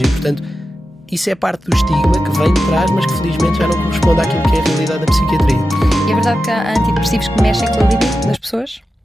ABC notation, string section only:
X:1
M:4/4
L:1/8
Q:1/4=143
K:Cphr
V:1 name="String section"
z8 | [CGBe]8 | [DAf]8 | [CGB]8 |
[B,df]8 |]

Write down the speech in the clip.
E, portanto, isso é parte do estigma que vem de trás, mas que felizmente já não corresponde àquilo que é a realidade da psiquiatria. E é verdade que há antidepressivos que mexem com a libido das pessoas?